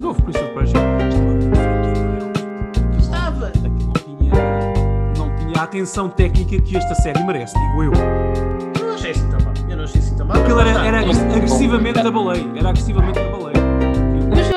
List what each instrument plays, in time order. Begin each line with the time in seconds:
Already playing: grand piano A#2 A#3 C4 G4 G#4 D5
0.19 kick
0.34 hollow-body jazz guitar A#4 D5, muted fingered electric bass stroke, closed hi-hat
0.61 fingered electric bass A#1
0.74 fingered electric bass C2, grand piano C3 C4 A#4 D5 E5, hollow-body jazz guitar C5, cross-stick, closed hi-hat
0.99 hollow-body jazz guitar G4 A#4
1.14 fingered electric bass G1, closed hi-hat
1.41 closed hi-hat
1.52 fingered electric bass G#1, grand piano G#3 D#4 G4, kick, closed hi-hat
1.57 grand piano C5 F5
1.95 closed hi-hat
2.20 closed hi-hat
2.35 cross-stick, closed hi-hat
2.61 muted fingered electric bass stroke
2.74 fingered electric bass A#1, closed hi-hat
2.99 kick
3.16 closed hi-hat
3.54 fingered electric bass A#1, kick, closed hi-hat
3.80 closed hi-hat
3.95 cross-stick, closed hi-hat
4.20 fingered electric bass C2
4.32 fingered electric bass G1, grand piano G3 G4 A#4, kick, closed hi-hat
4.37 grand piano D5 F5
4.61 closed hi-hat
4.75 fingered electric bass G1, closed hi-hat
5.15 closed hi-hat
5.40 closed hi-hat
5.54 cross-stick, closed hi-hat
5.94 muted fingered electric bass stroke, closed hi-hat
6.19 fingered electric bass F1, kick, closed hi-hat
6.34 kick, closed hi-hat
6.59 kick
6.74 grand piano F5, closed hi-hat
6.99 kick
7.15 grand piano G5, cross-stick, closed hi-hat
7.54 fingered electric bass G1, grand piano A#5, closed hi-hat
7.92 fingered electric bass F1, grand piano F3 C4 G4, kick, closed hi-hat
7.97 grand piano G#4 D#5
8.35 closed hi-hat
8.60 closed hi-hat
8.75 cross-stick, closed hi-hat
9.00 muted fingered electric bass stroke
9.14 fingered electric bass G1, closed hi-hat
9.39 kick, closed hi-hat
9.56 closed hi-hat
9.94 fingered electric bass G1, kick, closed hi-hat
10.34 fingered electric bass B1, grand piano B2 B3 C#4 A4 D#5, cross-stick, closed hi-hat
10.60 fingered electric bass B1, kick
10.74 fingered electric bass G#1, closed hi-hat
11.01 closed hi-hat
11.12 fingered electric bass A#1, grand piano A#2 A#3 C4, kick, closed hi-hat
11.16 grand piano G4 G#4 D5
11.55 closed hi-hat
11.95 cross-stick, closed hi-hat
12.34 muted fingered electric bass stroke, closed hi-hat
12.60 fingered electric bass G1, closed hi-hat
12.75 kick, closed hi-hat
12.99 kick
13.14 hollow-body jazz guitar A#4 D5, closed hi-hat
13.40 closed hi-hat
13.54 fingered electric bass C2, grand piano C3 C4 E4 A#4 D5, hollow-body jazz guitar C5, cross-stick, closed hi-hat
13.81 hollow-body jazz guitar G4 A#4
13.94 fingered electric bass G1, closed hi-hat
14.21 closed hi-hat
14.32 fingered electric bass G#1, grand piano G#3 F4 G4, kick, closed hi-hat
14.37 grand piano C5 D#5